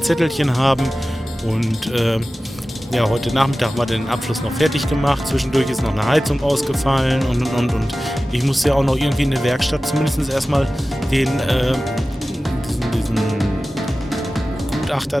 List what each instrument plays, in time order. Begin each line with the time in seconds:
Already playing: upright piano C3 C4 G4 A#4 F5, soft synth lead A#4
0.07 closed hi-hat, tambourine
0.32 tambourine
0.44 closed hi-hat, tambourine
0.55 closed hi-hat, tambourine
0.78 upright piano D3 D4 A4 C5 F5, closed hi-hat, tambourine
0.85 closed hi-hat
0.91 closed hi-hat, tambourine
1.02 closed hi-hat, tambourine, riser
1.15 tambourine
1.27 tambourine
1.39 closed hi-hat, tambourine
1.50 tambourine
1.63 closed hi-hat, tambourine
1.74 closed hi-hat, tambourine
1.87 closed hi-hat, tambourine, high conga
1.98 closed hi-hat, tambourine
2.22 tambourine
2.34 closed hi-hat, tambourine
2.45 closed hi-hat, tambourine
2.69 closed hi-hat, tambourine
2.75 closed hi-hat
2.82 closed hi-hat, tambourine
2.93 upright piano G3 D4 G4 A#4 F5, closed hi-hat, tambourine
3.06 closed hi-hat, tambourine
3.16 tambourine
3.29 closed hi-hat, tambourine, high conga
3.40 tambourine
3.53 closed hi-hat, tambourine
3.64 closed hi-hat, tambourine
3.77 closed hi-hat, tambourine, high conga
3.88 closed hi-hat, tambourine
4.01 tambourine
4.12 tambourine
4.24 closed hi-hat, tambourine
4.36 closed hi-hat, tambourine
4.59 closed hi-hat, tambourine
4.66 closed hi-hat
4.72 closed hi-hat, tambourine
4.83 upright piano F3 C4 F4 A4 E5, kick, closed hi-hat
5.07 kick, open hi-hat
5.20 upright piano F3 C4 F4 A4 E5, closed hi-hat
5.31 kick, snare, closed hi-hat
5.43 closed hi-hat
5.55 upright piano F3 C4 F4 A4 E5, soft synth lead A4, snare, closed hi-hat, open hi-hat
5.67 soft synth lead A4, closed hi-hat
5.78 upright piano F3 C4 F4 A4 E5, kick, closed hi-hat
6.02 upright piano F3 C4 F4 A4 E5, closed hi-hat, open hi-hat
6.15 upright piano F3 C4 F4 A4 E5, snare, closed hi-hat
6.26 kick, snare, closed hi-hat
6.39 snare
6.50 soft synth lead A4, closed hi-hat, open hi-hat
6.56 closed hi-hat
6.63 snare, closed hi-hat
6.74 upright piano C3 C4 G4 A#4 F5, kick, closed hi-hat
6.97 kick, closed hi-hat, open hi-hat
7.10 upright piano C3 C4 G4 A#4 F5, soft synth lead C5, snare, closed hi-hat
7.21 kick, snare, closed hi-hat
7.34 closed hi-hat
7.45 upright piano C3 C4 G4 A#4 F5, soft synth lead D5, closed hi-hat, open hi-hat
7.58 soft synth lead D5, closed hi-hat
7.69 upright piano C3 C4 G4 A#4 F5, kick, closed hi-hat
7.82 snare
7.93 upright piano C3 C4 G4 A#4 F5, closed hi-hat, open hi-hat
8.06 upright piano C3 C4 G4 A#4 F5, snare, closed hi-hat
8.17 kick, snare, closed hi-hat
8.29 snare
8.40 snare, closed hi-hat, open hi-hat
8.47 closed hi-hat
8.53 closed hi-hat
8.64 upright piano D3 D4 A4 C5 F5, kick, closed hi-hat
8.88 kick, open hi-hat
9.01 upright piano D3 D4 A4 C5 F5, closed hi-hat
9.12 kick, snare, closed hi-hat
9.25 closed hi-hat
9.36 upright piano D3 D4 A4 C5 F5, snare, closed hi-hat, open hi-hat
9.48 closed hi-hat
9.59 upright piano D3 D4 A4 C5 F5, kick, closed hi-hat
9.83 upright piano D3 D4 A4 C5 F5, closed hi-hat, open hi-hat
9.96 upright piano D3 D4 A4 C5 F5, snare, closed hi-hat
10.07 kick, snare, closed hi-hat
10.20 snare
10.31 closed hi-hat, open hi-hat
10.37 closed hi-hat
10.44 snare, closed hi-hat
10.55 upright piano G3 D4 G4 A#4 F5, kick, closed hi-hat
10.68 closed hi-hat
10.79 kick, closed hi-hat, open hi-hat
10.91 upright piano G3 D4 G4 A#4 F5, snare, closed hi-hat
11.02 kick, snare, closed hi-hat
11.15 closed hi-hat
11.26 upright piano G3 D4 G4 A#4 F5, closed hi-hat, open hi-hat
11.39 closed hi-hat
11.50 upright piano G3 D4 G4 A#4 F5, kick, closed hi-hat
11.63 snare
11.74 upright piano G3 D4 G4 A#4 F5, closed hi-hat, open hi-hat
11.87 upright piano G3 D4 G4 A#4 F5, snare, closed hi-hat
11.98 kick, snare, closed hi-hat
12.11 snare
12.21 snare, closed hi-hat, open hi-hat
12.28 closed hi-hat
12.34 closed hi-hat
12.45 upright piano F3 C4 F4 A4 E5, kick, snare, closed hi-hat, riser
12.69 kick, open hi-hat
12.82 upright piano F3 C4 F4 A4 E5, snare, closed hi-hat
12.93 kick, snare, closed hi-hat
13.05 closed hi-hat
13.17 upright piano F3 C4 F4 A4 E5, soft synth lead A4, snare, closed hi-hat, open hi-hat
13.29 soft synth lead A4, closed hi-hat
13.40 upright piano F3 C4 F4 A4 E5, kick, snare, closed hi-hat
13.64 closed hi-hat, open hi-hat
13.77 upright piano F3 C4 F4 A4 E5, snare, closed hi-hat
13.88 kick, snare, closed hi-hat
14.01 snare
14.12 upright piano F3 C4 F4 A4 E5, soft synth lead A4, snare, closed hi-hat, open hi-hat
14.18 closed hi-hat
14.25 soft synth lead A4, snare, closed hi-hat
14.35 upright piano F3 C4 F4 A4 E5, kick, snare, closed hi-hat
14.59 kick, closed hi-hat, open hi-hat
14.72 upright piano F3 C4 F4 A4 E5, snare, closed hi-hat
14.83 kick, snare, closed hi-hat